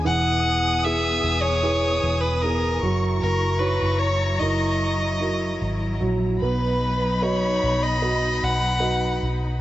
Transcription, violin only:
0.07 0.86 F#5 loud
0.84 1.43 E5 loud
1.42 2.23 C#5 loud
2.21 2.43 B4 medium
2.42 3.02 A#4 loud
3.21 3.61 A#4 loud
3.59 4.01 B4 medium
3.99 4.41 C#5 medium
4.39 6.01 D#5 medium
6.42 7.24 B4 medium
7.23 7.84 C#5 medium
7.83 8.45 D#5 loud
8.44 9.22 F#5 loud

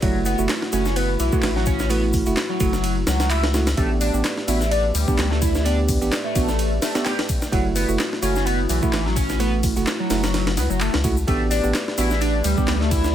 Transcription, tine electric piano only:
0.02 0.36 A3 medium
0.02 0.36 E4 medium
0.02 0.36 F#4 medium
0.39 0.48 A3 medium
0.39 0.48 E4 medium
0.39 0.48 F#4 medium
0.73 0.84 A3 medium
0.73 0.84 E4 medium
0.73 0.85 F#4 loud
1.33 1.49 A3 medium
1.33 1.49 E4 medium
1.33 1.49 F#4 medium
1.90 2.23 A3 medium
1.90 2.23 E4 medium
1.90 2.23 F#4 medium
2.26 2.36 A3 medium
2.26 2.36 E4 medium
2.26 2.36 F#4 medium
2.60 2.72 A3 medium
2.60 2.72 E4 medium
2.60 2.72 F#4 loud
3.54 3.66 A3 medium
3.54 3.66 E4 medium
3.54 3.66 F#4 medium
3.78 4.11 B3 medium
3.78 4.11 D4 medium
3.78 4.11 G4 medium
4.14 4.24 B3 medium
4.14 4.24 D4 medium
4.14 4.24 G4 medium
4.48 4.60 B3 medium
4.48 4.60 D4 medium
4.48 4.60 F#4 medium
5.08 5.24 B3 medium
5.08 5.24 D4 medium
5.08 5.24 G4 medium
5.65 5.98 B3 medium
5.65 5.98 D4 medium
5.65 5.98 G4 medium
6.01 6.11 B3 medium
6.01 6.11 D4 medium
6.01 6.11 G4 medium
6.36 6.47 B3 medium
6.36 6.47 D4 medium
6.36 6.47 F#4 loud
6.95 7.11 B3 medium
6.95 7.11 D4 medium
6.95 7.11 G4 medium
7.52 7.86 A3 medium
7.52 7.86 E4 medium
7.52 7.86 F#4 medium
7.89 7.98 A3 medium
7.89 7.98 E4 medium
7.89 7.98 F#4 medium
8.23 8.34 A3 medium
8.23 8.34 E4 medium
8.23 8.34 F#4 loud
8.82 8.99 A3 medium
8.82 8.99 E4 medium
8.82 8.99 F#4 medium
9.40 9.73 A3 medium
9.40 9.73 E4 medium
9.40 9.73 F#4 medium
9.77 9.86 A3 medium
9.77 9.86 E4 medium
9.77 9.86 F#4 medium
10.10 10.22 A3 medium
10.10 10.22 E4 medium
10.10 10.22 F#4 medium
11.04 11.16 A3 medium
11.04 11.16 E4 medium
11.04 11.16 F#4 medium
11.28 11.61 B3 medium
11.28 11.61 D4 medium
11.28 11.61 G4 medium
11.64 11.73 B3 medium
11.64 11.73 D4 medium
11.64 11.73 G4 medium
11.98 12.09 B3 medium
11.98 12.10 D4 medium
11.98 12.10 F#4 loud
12.58 12.74 B3 medium
12.58 12.74 D4 medium
12.58 12.74 G4 loud

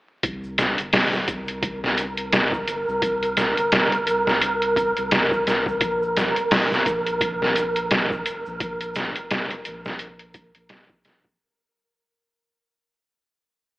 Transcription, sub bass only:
0.24 0.75 C2 medium
0.78 1.30 G1 medium
1.28 2.65 C2 medium
2.67 2.85 G1 loud
2.88 3.54 C2 medium
3.57 4.09 G1 loud
4.07 4.93 C2 loud
4.97 5.79 C2 loud
5.81 6.32 A#1 loud
6.36 6.87 F1 loud
6.86 8.23 A#1 loud
8.26 8.43 F1 loud
8.47 9.12 A#1 medium
9.16 9.67 F1 loud
9.65 10.51 A#1 loud
10.55 11.37 A#1 medium

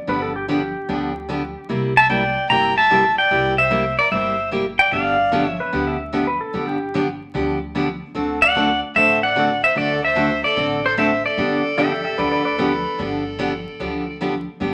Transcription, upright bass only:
0.08 0.73 G1 medium
0.89 1.53 D2 medium
1.70 2.34 C2 medium
2.50 3.15 G1 medium
3.31 3.95 C2 medium
4.12 4.76 G1 medium
4.92 5.57 G1 medium
5.73 6.38 D2 medium
6.54 7.18 G1 medium
7.35 7.99 D2 medium
8.15 8.80 D2 medium
8.96 9.60 A1 medium
9.77 10.41 D2 medium
10.57 11.22 A1 medium
11.38 12.02 G1 medium
12.18 12.83 D2 medium
12.99 13.64 G1 medium
13.80 14.45 D2 medium
14.61 14.73 G1 medium

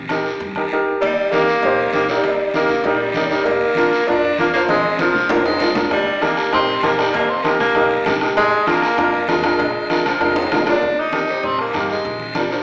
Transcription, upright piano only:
0.11 0.27 D#4 medium
0.11 0.27 G4 medium
0.11 0.27 A#4 medium
0.57 0.62 D#4 medium
0.57 0.62 G4 medium
0.57 0.62 A#4 medium
0.72 0.93 D#4 medium
0.72 0.93 G4 medium
0.72 0.94 A#4 medium
1.33 1.44 D#4 medium
1.33 1.44 G4 medium
1.33 1.44 A#4 medium
1.64 1.74 D#4 medium
1.64 1.74 G4 medium
1.64 1.75 C5 loud
1.95 2.00 D#4 medium
1.95 2.00 G4 medium
1.95 2.00 A#4 medium
2.10 2.26 D#4 medium
2.10 2.26 G4 medium
2.10 2.26 A#4 medium
2.55 2.66 D#4 medium
2.55 2.66 G4 medium
2.55 2.66 A#4 medium
2.85 2.96 D#4 medium
2.85 2.96 G4 medium
2.85 2.97 A#4 medium
3.16 3.21 D#4 medium
3.16 3.21 G4 medium
3.16 3.22 A#4 medium
3.31 3.46 D#4 medium
3.31 3.46 G4 medium
3.31 3.47 A#4 medium
3.77 3.88 D4 medium
3.77 3.88 F4 medium
3.77 3.88 A#4 medium
4.08 4.19 D4 medium
4.08 4.19 F4 medium
4.08 4.19 A#4 medium
4.39 4.44 D4 medium
4.39 4.44 F4 medium
4.39 4.45 A#4 medium
4.55 4.70 D4 medium
4.55 4.71 F4 medium
4.55 4.71 C5 medium
5.00 5.11 D4 medium
5.00 5.11 F4 medium
5.00 5.11 A#4 medium
5.31 5.42 D4 medium
5.31 5.41 F4 medium
5.31 5.42 A#4 medium
5.62 5.67 D4 medium
5.62 5.67 F4 medium
5.62 5.67 A#4 medium
5.76 5.91 D4 medium
5.76 5.92 F4 medium
5.76 5.92 A#4 medium
6.21 6.32 D#4 medium
6.21 6.32 G4 medium
6.21 6.33 A#4 medium
6.52 6.63 D#4 medium
6.52 6.64 G4 medium
6.52 6.64 A#4 loud
6.83 6.89 D#4 medium
6.83 6.89 G4 medium
6.83 6.89 A#4 medium
6.99 7.15 D#4 medium
6.99 7.15 G4 medium
6.99 7.15 A#4 medium
7.45 7.56 D#4 medium
7.45 7.56 G4 medium
7.45 7.56 A#4 medium
7.76 7.86 D#4 medium
7.76 7.87 G4 medium
7.76 7.87 A#4 medium
8.06 8.11 D#4 medium
8.06 8.12 G4 medium
8.06 8.12 A#4 medium
8.22 8.37 D#4 medium
8.22 8.37 G4 medium
8.22 8.38 A#4 medium
8.67 8.78 D4 medium
8.67 8.78 F4 medium
8.67 8.78 A#4 medium
8.97 9.09 D4 medium
8.97 9.09 F4 medium
8.97 9.09 A#4 medium
9.28 9.34 D4 medium
9.28 9.34 F4 medium
9.28 9.34 A#4 medium
9.44 9.60 D4 medium
9.44 9.60 F4 medium
9.44 9.60 A#4 medium
9.90 10.01 D4 medium
9.90 10.01 F4 medium
9.90 10.01 A#4 medium
10.20 10.31 D4 medium
10.20 10.32 F4 medium
10.20 10.32 A#4 medium
10.52 10.57 D4 medium
10.52 10.57 F4 medium
10.52 10.57 A#4 medium
10.67 10.82 D4 medium
10.67 10.83 F4 medium
10.67 10.83 A#4 medium
11.13 11.18 D#4 medium
11.13 11.19 G4 medium
11.13 11.19 A#4 medium
11.29 11.45 D#4 medium
11.29 11.45 G4 soft
11.29 11.46 C5 medium
11.74 11.96 D#4 medium
11.74 11.96 G4 medium
11.74 11.96 A#4 medium
12.36 12.41 D4 medium
12.36 12.42 F4 medium
12.36 12.42 A#4 medium
12.51 12.62 D4 medium
12.51 12.62 F4 medium
12.51 12.62 A#4 medium

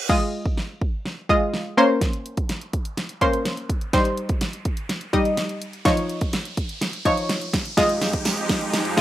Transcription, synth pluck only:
0.09 0.81 G#3 medium
0.09 0.81 F4 medium
0.09 0.81 D#5 medium
1.29 1.77 G#3 medium
1.29 1.78 F4 medium
1.29 1.78 D#5 medium
1.77 2.54 A#3 medium
1.77 2.54 C#4 medium
1.77 2.54 C5 loud
3.21 3.75 A#3 medium
3.21 3.75 C#4 medium
3.21 3.75 C5 loud
3.93 4.65 G3 medium
3.93 4.65 D#4 medium
3.93 4.65 C5 loud
5.13 5.67 G3 medium
5.13 5.67 D#4 medium
5.13 5.67 D#5 medium
5.85 6.57 F3 medium
5.85 6.57 D#4 medium
5.85 6.57 C#5 medium
7.05 7.59 F3 medium
7.05 7.59 D#4 medium
7.05 7.59 C#5 loud
7.77 8.49 G#3 medium
7.77 8.49 F4 medium
7.77 8.49 D#5 medium
8.97 9.01 G#3 medium
8.97 9.01 F4 medium

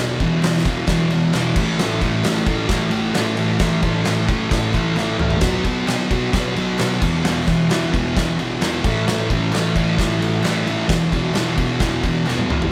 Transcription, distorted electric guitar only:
0.00 0.20 E2 medium
0.00 0.21 B2 loud
0.00 0.22 E3 loud
0.21 0.43 E2 medium
0.21 0.43 B2 medium
0.21 0.45 E3 loud
0.44 0.66 E2 medium
0.44 0.67 B2 loud
0.44 0.67 E3 loud
0.67 0.88 E2 loud
0.67 0.88 B2 loud
0.67 0.90 E3 loud
0.89 1.11 E2 loud
0.89 1.13 B2 loud
0.89 1.13 E3 loud
1.12 1.34 E2 medium
1.12 1.35 B2 medium
1.12 1.36 E3 loud
1.35 1.56 E2 loud
1.35 1.56 B2 loud
1.35 1.57 E3 loud
1.57 1.80 A2 loud
1.57 1.80 E3 loud
1.57 1.81 A3 loud
1.80 2.01 A2 loud
1.80 2.02 E3 loud
1.80 2.03 A3 loud
2.02 2.24 A2 medium
2.02 2.24 E3 medium
2.02 2.25 A3 loud
2.24 2.47 A2 medium
2.24 2.48 E3 loud
2.24 2.48 A3 medium
2.47 2.68 A2 medium
2.47 2.68 E3 loud
2.47 2.69 A3 loud
2.69 2.90 A2 loud
2.69 2.90 E3 loud
2.69 2.91 A3 loud
2.91 3.13 A2 loud
2.91 3.13 E3 medium
2.91 3.14 A3 loud
3.14 3.35 A2 loud
3.14 3.36 E3 loud
3.14 3.37 A3 loud
3.37 3.57 A2 medium
3.37 3.58 E3 medium
3.37 3.59 A3 medium
3.58 3.81 A2 medium
3.58 3.81 E3 loud
3.58 3.82 A3 loud
3.82 4.04 A2 medium
3.82 4.05 E3 medium
3.82 4.05 A3 medium
4.06 4.27 A2 loud
4.06 4.28 E3 medium
4.06 4.28 A3 loud
4.28 4.49 A2 medium
4.28 4.50 E3 loud
4.28 4.50 A3 loud
4.50 4.73 A2 medium
4.50 4.73 E3 loud
4.50 4.74 A3 loud
4.74 4.95 A2 medium
4.74 4.96 E3 loud
4.74 4.96 A3 loud
4.96 5.17 A2 loud
4.96 5.17 E3 loud
4.96 5.18 A3 loud
5.18 5.40 A2 medium
5.18 5.40 E3 medium
5.18 5.40 A3 loud
5.41 5.63 B2 medium
5.41 5.63 F#3 medium
5.41 5.65 B3 loud
5.64 5.85 B2 loud
5.64 5.86 F#3 medium
5.64 5.87 B3 medium
5.87 6.09 B2 medium
5.87 6.10 F#3 loud
5.87 6.11 B3 loud
6.10 6.31 B2 medium
6.10 6.32 F#3 loud
6.10 6.32 B3 medium
6.32 6.54 B2 loud
6.32 6.55 F#3 loud
6.32 6.55 B3 loud
6.55 6.78 B2 medium
6.55 6.79 F#3 medium
6.55 6.80 B3 medium
6.79 7.00 B2 loud
6.79 7.01 F#3 loud
6.79 7.01 B3 loud
7.01 7.23 E2 medium
7.01 7.23 B2 medium
7.01 7.25 E3 loud
7.24 7.45 E2 medium
7.24 7.46 B2 loud
7.24 7.48 E3 loud
7.46 7.69 E2 medium
7.46 7.70 B2 medium
7.46 7.71 E3 loud
7.70 7.92 E2 medium
7.70 7.92 B2 loud
7.70 7.94 E3 loud
7.93 8.16 E2 medium
7.93 8.16 B2 medium
7.93 8.18 E3 medium
8.17 8.38 E2 loud
8.17 8.39 B2 loud
8.17 8.41 E3 loud
8.39 8.60 E2 medium
8.39 8.61 B2 loud
8.39 8.62 E3 loud
8.61 8.82 E2 loud
8.61 8.83 B2 loud
8.61 8.85 E3 loud
8.84 9.06 A2 medium
8.84 9.08 E3 loud
8.84 9.07 A3 loud
9.07 9.28 A2 loud
9.07 9.30 E3 loud
9.07 9.29 A3 loud
9.29 9.52 A2 loud
9.29 9.54 E3 loud
9.29 9.53 A3 loud
9.53 9.74 A2 medium
9.53 9.76 E3 loud
9.53 9.76 A3 loud
9.76 9.97 A2 loud
9.76 9.98 E3 medium
9.76 9.98 A3 loud
9.98 10.19 A2 loud
9.98 10.20 E3 loud
9.98 10.21 A3 loud
10.21 10.43 A2 loud
10.21 10.43 E3 loud
10.21 10.44 A3 medium
10.44 10.65 A2 loud
10.44 10.66 E3 loud
10.44 10.66 A3 loud
10.66 10.88 A2 medium
10.66 10.88 E3 medium
10.66 10.88 A3 medium
10.88 11.12 E2 medium
10.88 11.13 B2 loud
10.88 11.13 E3 loud
11.13 11.34 E2 medium
11.13 11.35 B2 medium
11.13 11.35 E3 loud
11.35 11.57 E2 medium
11.35 11.57 B2 loud
11.35 11.58 E3 loud
11.58 11.79 E2 medium
11.58 11.80 B2 medium
11.58 11.81 E3 loud
11.81 12.03 E2 loud
11.81 12.04 B2 loud
11.81 12.04 E3 loud
12.04 12.25 E2 medium
12.04 12.25 B2 loud
12.04 12.27 E3 loud
12.26 12.49 E2 loud
12.26 12.49 B2 loud
12.26 12.49 E3 loud
12.50 12.71 E2 medium
12.50 12.71 B2 medium
12.50 12.71 E3 loud

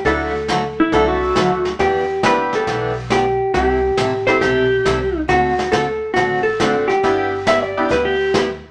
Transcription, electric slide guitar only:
0.80 0.93 E4 medium
0.94 1.07 A4 medium
1.08 1.72 F#4 medium
4.27 4.41 C5 medium
4.41 5.19 G4 medium
7.47 7.61 E5 medium
7.63 7.90 D5 medium
7.91 8.05 B4 medium
8.05 8.47 G4 medium

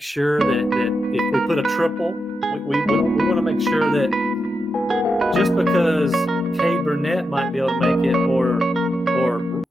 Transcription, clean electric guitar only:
0.41 0.51 C#5 loud
0.72 0.82 B4 medium
1.19 1.29 B4 medium
1.34 1.44 A#4 medium
1.65 1.85 B4 medium
2.43 2.52 G#4 medium
2.74 2.83 B4 medium
2.89 2.99 C#5 loud
3.20 3.30 B4 medium
3.67 3.76 B4 medium
3.81 3.92 A#4 medium
4.13 4.32 B4 medium
4.90 5.00 G#4 medium
5.21 5.31 B4 medium
5.36 5.46 D#5 loud
5.67 5.77 C#5 medium
6.14 6.23 C#5 medium
6.29 6.39 A#4 medium
6.59 6.79 C#5 medium
7.37 7.47 G#4 medium
7.68 7.78 A#4 medium
7.83 7.94 D#5 loud
8.14 8.25 C#5 medium
8.61 8.71 C#5 medium
8.76 8.86 A#4 medium
9.07 9.27 C#5 medium

